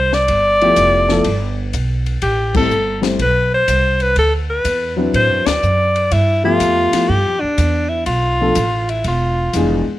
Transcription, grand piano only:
0, 0, Header, 1, 2, 480
1, 0, Start_track
1, 0, Tempo, 486618
1, 281, Time_signature, 4, 2, 24, 8
1, 9849, End_track
2, 0, Start_track
2, 0, Title_t, "Grand piano"
2, 0, Program_c, 0, 0
2, 609, Note_on_c, 0, 53, 76
2, 612, Note_on_c, 0, 57, 68
2, 612, Note_on_c, 0, 59, 67
2, 617, Note_on_c, 0, 64, 68
2, 623, Note_on_c, 0, 67, 83
2, 1052, Note_off_c, 0, 53, 0
2, 1053, Note_off_c, 0, 57, 0
2, 1053, Note_off_c, 0, 59, 0
2, 1055, Note_off_c, 0, 64, 0
2, 1059, Note_off_c, 0, 67, 0
2, 1086, Note_on_c, 0, 57, 67
2, 1089, Note_on_c, 0, 59, 68
2, 1090, Note_on_c, 0, 53, 73
2, 1094, Note_on_c, 0, 64, 67
2, 1097, Note_on_c, 0, 69, 80
2, 1225, Note_off_c, 0, 57, 0
2, 1226, Note_off_c, 0, 59, 0
2, 1227, Note_off_c, 0, 53, 0
2, 1229, Note_off_c, 0, 64, 0
2, 1230, Note_off_c, 0, 69, 0
2, 2513, Note_on_c, 0, 55, 69
2, 2521, Note_on_c, 0, 60, 67
2, 2523, Note_on_c, 0, 57, 68
2, 2525, Note_on_c, 0, 69, 77
2, 2527, Note_on_c, 0, 64, 63
2, 2657, Note_off_c, 0, 55, 0
2, 2661, Note_off_c, 0, 57, 0
2, 2661, Note_off_c, 0, 60, 0
2, 2662, Note_off_c, 0, 69, 0
2, 2663, Note_off_c, 0, 64, 0
2, 2974, Note_on_c, 0, 55, 64
2, 2981, Note_on_c, 0, 57, 53
2, 2987, Note_on_c, 0, 72, 64
2, 2989, Note_on_c, 0, 64, 55
2, 2990, Note_on_c, 0, 60, 55
2, 3127, Note_off_c, 0, 55, 0
2, 3130, Note_off_c, 0, 57, 0
2, 3133, Note_off_c, 0, 72, 0
2, 3134, Note_off_c, 0, 60, 0
2, 3134, Note_off_c, 0, 64, 0
2, 4897, Note_on_c, 0, 54, 69
2, 4906, Note_on_c, 0, 60, 58
2, 4908, Note_on_c, 0, 62, 60
2, 4913, Note_on_c, 0, 64, 62
2, 4917, Note_on_c, 0, 71, 76
2, 5512, Note_off_c, 0, 54, 0
2, 5516, Note_off_c, 0, 60, 0
2, 5517, Note_off_c, 0, 62, 0
2, 5520, Note_off_c, 0, 64, 0
2, 5522, Note_off_c, 0, 71, 0
2, 6349, Note_on_c, 0, 57, 74
2, 6350, Note_on_c, 0, 53, 78
2, 6357, Note_on_c, 0, 59, 71
2, 6362, Note_on_c, 0, 76, 73
2, 6368, Note_on_c, 0, 67, 81
2, 6800, Note_off_c, 0, 57, 0
2, 6801, Note_off_c, 0, 53, 0
2, 6804, Note_off_c, 0, 59, 0
2, 6806, Note_off_c, 0, 76, 0
2, 6810, Note_off_c, 0, 67, 0
2, 6833, Note_on_c, 0, 53, 66
2, 6838, Note_on_c, 0, 57, 58
2, 6841, Note_on_c, 0, 59, 60
2, 6842, Note_on_c, 0, 64, 60
2, 6850, Note_on_c, 0, 67, 71
2, 6976, Note_off_c, 0, 53, 0
2, 6979, Note_off_c, 0, 57, 0
2, 6980, Note_off_c, 0, 59, 0
2, 6981, Note_off_c, 0, 64, 0
2, 6985, Note_off_c, 0, 67, 0
2, 8297, Note_on_c, 0, 53, 66
2, 8297, Note_on_c, 0, 62, 58
2, 8299, Note_on_c, 0, 57, 58
2, 8299, Note_on_c, 0, 59, 60
2, 8310, Note_on_c, 0, 69, 68
2, 8430, Note_off_c, 0, 53, 0
2, 8430, Note_off_c, 0, 62, 0
2, 8431, Note_off_c, 0, 57, 0
2, 8431, Note_off_c, 0, 59, 0
2, 8436, Note_off_c, 0, 69, 0
2, 9421, Note_on_c, 0, 52, 67
2, 9423, Note_on_c, 0, 59, 60
2, 9430, Note_on_c, 0, 62, 61
2, 9431, Note_on_c, 0, 56, 61
2, 9434, Note_on_c, 0, 68, 73
2, 9701, Note_off_c, 0, 52, 0
2, 9702, Note_off_c, 0, 59, 0
2, 9706, Note_off_c, 0, 56, 0
2, 9706, Note_off_c, 0, 62, 0
2, 9708, Note_off_c, 0, 68, 0
2, 9849, End_track
0, 0, End_of_file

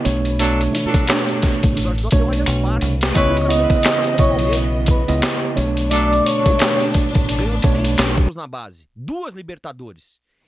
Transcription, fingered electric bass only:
0, 0, Header, 1, 2, 480
1, 0, Start_track
1, 0, Tempo, 689655
1, 276, Time_signature, 4, 2, 24, 8
1, 5768, End_track
2, 0, Start_track
2, 0, Title_t, "Fingered electric bass"
2, 0, Program_c, 0, 33
2, 40, Note_on_c, 0, 35, 99
2, 465, Note_off_c, 0, 35, 0
2, 1140, Note_on_c, 0, 33, 92
2, 1439, Note_off_c, 0, 33, 0
2, 1480, Note_on_c, 0, 35, 87
2, 1691, Note_off_c, 0, 35, 0
2, 1721, Note_on_c, 0, 35, 98
2, 1932, Note_off_c, 0, 35, 0
2, 1962, Note_on_c, 0, 36, 83
2, 2173, Note_off_c, 0, 36, 0
2, 2198, Note_on_c, 0, 37, 113
2, 2538, Note_off_c, 0, 37, 0
2, 2917, Note_on_c, 0, 35, 100
2, 3512, Note_off_c, 0, 35, 0
2, 3543, Note_on_c, 0, 37, 99
2, 3627, Note_off_c, 0, 37, 0
2, 3880, Note_on_c, 0, 35, 100
2, 4305, Note_off_c, 0, 35, 0
2, 4980, Note_on_c, 0, 33, 94
2, 5279, Note_off_c, 0, 33, 0
2, 5319, Note_on_c, 0, 35, 90
2, 5531, Note_off_c, 0, 35, 0
2, 5560, Note_on_c, 0, 35, 95
2, 5768, Note_off_c, 0, 35, 0
2, 5768, End_track
0, 0, End_of_file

